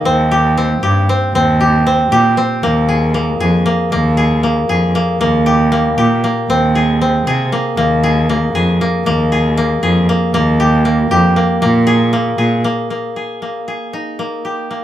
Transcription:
Already playing: A#3 D#4 F4 G#4
0.05 D#2 C4
0.31 G4
0.57 C4
0.82 G2 G4
1.09 C4
1.34 D#2 C4
1.61 G4
1.87 C4
2.11 A#2 G4
2.37 C4
2.63 D#2 A#3
2.89 G#4
3.14 A#3
3.40 F2 G#4
3.66 A#3
3.91 D#2 A#3
4.17 G#4
4.43 A#3
4.69 F2 G#4
4.95 A#3
5.21 D#2 A#3
5.46 G4
5.72 A#3
5.98 A#2 G4
6.24 A#3
6.48 D#2 C4
6.75 G#4
7.01 C4
7.26 C3 G#4
7.52 A#3
7.77 D#2 A#3
8.03 G#4
8.29 A#3
8.54 F2 G#4
8.81 A#3
9.05 D#2 A#3
9.32 G#4
9.57 A#3
9.82 F2 G#4
10.09 A#3
10.34 D#2 A#3
10.60 G4
10.85 A#3
11.11 F2 G4
11.36 A#3
11.62 A#2 A#3
11.87 G#4
12.13 A#3
12.38 A#2 G#4
12.64 A#3
12.90 A#3
13.16 G#4
13.42 A#3
13.68 G#4
13.93 D#4
14.19 A#3
14.45 G4
14.71 A#3

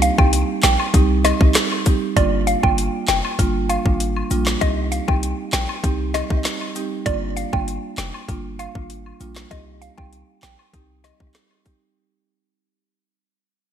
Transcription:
Already playing: C2 G3 C4 D#4 G4
0.02 F5, closed hi-hat, cabasa
0.18 C2 G3 C4 D#4 G4 G5, kick, high woodblock
0.33 closed hi-hat
0.63 A#1 G5, snare, clap, closed hi-hat, cabasa
0.80 high woodblock
0.94 C2 G3 C4 D#4 G4, kick, closed hi-hat
1.25 D#5, snare, closed hi-hat, cabasa, high woodblock
1.41 C2 G3 C4 D#4 G4, kick
1.55 cross-stick, snare, clap, closed hi-hat
1.72 high woodblock
1.86 G3 C4 D#4 G4, kick, closed hi-hat, cabasa
2.16 G1 G3 A#3 D4 F4 D5, kick, closed hi-hat, high woodblock
2.47 F5, closed hi-hat, cabasa
2.63 G1 G3 A#3 D4 F4 G5, kick, high woodblock
2.78 closed hi-hat
3.08 F1 G5, snare, clap, closed hi-hat, cabasa
3.25 high woodblock
3.39 G1 G3 A#3 D4 F4, kick, closed hi-hat
3.69 F5, closed hi-hat, cabasa, high woodblock
3.86 G#1 G3 A#3 D4 F4, kick
4.00 closed hi-hat
4.16 high woodblock
4.31 A#1 G3 A#3 D4 F4, closed hi-hat, cabasa
4.46 snare, clap
4.61 C2 G3 C4 D#4 G4 D#5, kick, closed hi-hat, high woodblock
4.92 F5, closed hi-hat, cabasa
5.08 C2 G3 C4 D#4 G4 G5, kick, high woodblock
5.23 closed hi-hat
5.53 A#1 G5, snare, clap, closed hi-hat, cabasa
5.69 high woodblock
5.84 C2 G3 C4 D#4 G4, kick, closed hi-hat
6.14 D#5, snare, closed hi-hat, cabasa, high woodblock
6.30 C2 G3 C4 D#4 G4, kick
6.45 snare, clap, closed hi-hat
6.61 high woodblock
6.76 G3 C4 D#4 G4, closed hi-hat, cabasa
7.06 G1 G3 A#3 D4 F4 D5, kick, closed hi-hat, high woodblock
7.37 F5, closed hi-hat, cabasa
7.53 G1 G3 A#3 D4 F4 G5, kick, high woodblock
7.68 closed hi-hat
7.98 F1 G5, snare, clap, closed hi-hat, cabasa
8.14 high woodblock
8.28 G1 G3 A#3 D4 F4, kick, closed hi-hat
8.59 F5, closed hi-hat, cabasa, high woodblock
8.75 G#1 G3 A#3 D4 F4, kick
8.90 closed hi-hat
9.06 high woodblock
9.20 A#1 G3 A#3 D4 F4, closed hi-hat, cabasa
9.36 snare, clap
9.51 C2 G3 C4 D#4 G4 D#5, kick, closed hi-hat, high woodblock
9.82 F5, closed hi-hat, cabasa
9.98 C2 G3 C4 D#4 G4 G5, kick, high woodblock
10.13 closed hi-hat
10.43 A#1 G5, snare, clap, closed hi-hat, cabasa
10.59 high woodblock
10.73 C2 G3 C4 D#4 G4, kick, closed hi-hat
11.04 D#5, snare, closed hi-hat, cabasa, high woodblock
11.20 C2 G3 C4 D#4 G4, kick
11.34 cross-stick, snare, clap, closed hi-hat
11.51 high woodblock
11.65 G3 C4 D#4 G4, kick, closed hi-hat, cabasa

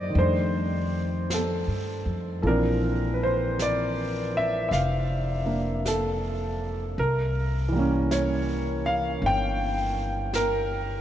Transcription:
Already playing: F#2 D3 A#3 G4 C5 D5 D#5
0.10 D#3
0.14 F2 G3 A3, brush sweep
0.19 D4 C5
1.30 A4, brush sweep, snare, hi-hat pedal
1.67 G2
2.06 F2
2.42 A#1 E3 F3 C4 A4, brush sweep
2.47 D4 A#4
3.14 B4
3.23 C5
3.59 D5, brush sweep, snare, hi-hat pedal
4.37 E5
4.69 F1 E5 F5, brush sweep, snare
5.46 A#3 D4
5.86 A4, brush sweep, snare, hi-hat pedal
6.98 C2 A#4, brush sweep
7.69 E3 G3
7.75 A#3 C#4
8.11 C#5, brush sweep, snare, hi-hat pedal
8.86 F5
9.22 G1, brush sweep
9.26 G5
10.33 A#4, brush sweep, snare, hi-hat pedal

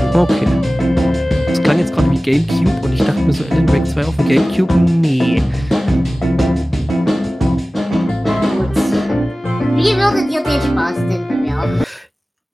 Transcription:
Already playing: C2 C4 F4 A4 D5 F5
0.12 D3, muted hollow-body jazz guitar stroke, closed hi-hat
0.29 muted hollow-body jazz guitar stroke, snare, tambourine
0.46 C2 F3 C4 E4, muted hollow-body jazz guitar stroke, kick, snare, closed hi-hat
0.63 B1 D3 C5, closed hi-hat, tambourine
0.79 C2 F3 C4 E4 F4 A4 C5 E5, closed hi-hat
0.96 D2 F3 C4 E4 F4 A4 E5, kick, closed hi-hat, tambourine
1.14 closed hi-hat
1.30 D2 D3, muted hollow-body jazz guitar stroke, kick, closed hi-hat, tambourine
1.47 F3 C4 E4 F4 A4 E5, closed hi-hat
1.65 C4 F4 A4 E5, snare, tambourine
1.82 muted fingered electric bass stroke, closed hi-hat
1.98 C2 F3 C4 E4, muted hollow-body jazz guitar stroke, kick, closed hi-hat, tambourine
2.16 muted hollow-body jazz guitar stroke, closed hi-hat
2.32 A1, muted hollow-body jazz guitar stroke, closed hi-hat, tambourine
2.49 F3 C4 E4, muted hollow-body jazz guitar stroke, closed hi-hat
2.66 C4 F4 A4 F5, kick, closed hi-hat, tambourine
2.83 C2 D3 C4 F4 A4 E5, closed hi-hat
3.00 muted fingered electric bass stroke, snare, tambourine
3.17 D2 F3 C4 E4, muted hollow-body jazz guitar stroke, closed hi-hat
3.34 D3, closed hi-hat, tambourine
3.51 C2 F3 C4 E4 F4 A4 E5, closed hi-hat
3.67 D2 F3 C4 E4 F4 A4 E5, kick, closed hi-hat, tambourine
3.85 closed hi-hat
4.02 D2 D3, muted hollow-body jazz guitar stroke, closed hi-hat, tambourine
4.19 F3 C4 E4 F4 A4 E5, closed hi-hat
4.36 B3 E4 G#4 D#5, snare, tambourine
4.49 C4 F4 A4 E5
4.53 muted fingered electric bass stroke, closed hi-hat
4.69 F2 F3 C4 E4, muted hollow-body jazz guitar stroke, kick, closed hi-hat
4.86 muted hollow-body jazz guitar stroke, closed hi-hat
5.03 muted hollow-body jazz guitar stroke, closed hi-hat, tambourine
5.20 F3 C4 E4 F4 A4 E5, closed hi-hat
5.37 C2, muted hollow-body jazz guitar stroke, kick, snare, closed hi-hat, tambourine
5.54 D3, muted hollow-body jazz guitar stroke, closed hi-hat
5.70 muted hollow-body jazz guitar stroke, snare, tambourine
5.88 C2 F3 C4 E4, muted hollow-body jazz guitar stroke, kick, snare, closed hi-hat
6.05 B1 D3, closed hi-hat, tambourine
6.21 C2 F3 C4 E4 F4 A4 E5, closed hi-hat
6.38 D2 F3 C4 E4 F4 A4 E5, kick, closed hi-hat
6.56 closed hi-hat
6.72 D2 D3, muted hollow-body jazz guitar stroke, kick, closed hi-hat, tambourine
6.89 F3 C4 E4 F4 A4 E5, closed hi-hat
7.06 C4 F4 A4 E5, snare, tambourine
7.24 muted fingered electric bass stroke, closed hi-hat
7.40 C2 F3 C4 E4, muted hollow-body jazz guitar stroke, kick, closed hi-hat, tambourine
7.57 muted hollow-body jazz guitar stroke, closed hi-hat
7.74 muted hollow-body jazz guitar stroke, snare, tambourine
7.91 F3 C4 E4, muted hollow-body jazz guitar stroke, muted fingered electric bass stroke, snare
8.07 A1 C4 F4 A4 F5, tambourine
8.24 D3 C4 E4 F4 A4 C5 E5, snare
8.42 C4 E4, muted fingered electric bass stroke, snare, tambourine
8.58 C2 D3, muted hollow-body jazz guitar stroke
8.70 G4
8.76 C4 E4 F4, snare, tambourine
8.92 G1 C4 F4 A4 E5, snare
9.09 A#1 A3 C4 D4 F4 A4 D5
9.44 A#2 F3 C4 F4 A4 C5, muted hollow-body jazz guitar stroke, muted fingered electric bass stroke
9.60 A#2 A3 C4 D4 F4 A4 D5
9.78 A#1 C4 F4 A4 D5
10.11 A3 C4 D4, muted hollow-body jazz guitar stroke
10.29 muted hollow-body jazz guitar stroke
10.44 C2 A3 D4 F4 G4 A4, muted hollow-body jazz guitar stroke
10.62 A3 C4 D4, muted hollow-body jazz guitar stroke
10.79 C4 F4 A4 E5
10.96 A#2 F3 C4 F4 A4 D5
11.12 muted hollow-body jazz guitar stroke
11.29 A3 C4 D4, muted hollow-body jazz guitar stroke
11.47 C2 A4
11.63 A1 A#2 F3 C4 F4 A4 D5
11.79 A#1 A3 C4 D4 F4 A4

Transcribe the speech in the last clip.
Okay. Das klang jetzt gerade wie Gamecube und ich dachte mir so, Alan Wake 2 auf dem Gamecube? Nee. Gut. Wie würdet ihr den Spaß denn bewerben?